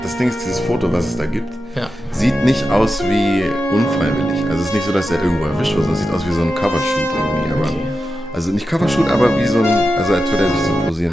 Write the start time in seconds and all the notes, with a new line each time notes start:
Already playing: A#3 A#4
0.47 A#1 D#3 G3
2.15 C#2 F3 G#3 C#4 C#5
2.99 F4 F5
3.41 C#4 C#5
3.82 G#1 F3 G#3
4.64 C#4 C#5
5.06 A#3 A#4
5.47 G#1 D#3 G#3 G#4
6.30 C4 C5
7.12 D#2 D#3 G#3
8.78 C#2 C#3 F3 G#3 C#4 C#5
9.62 F4 F5
10.03 C#4 C#5
10.45 G#1 F3 G#3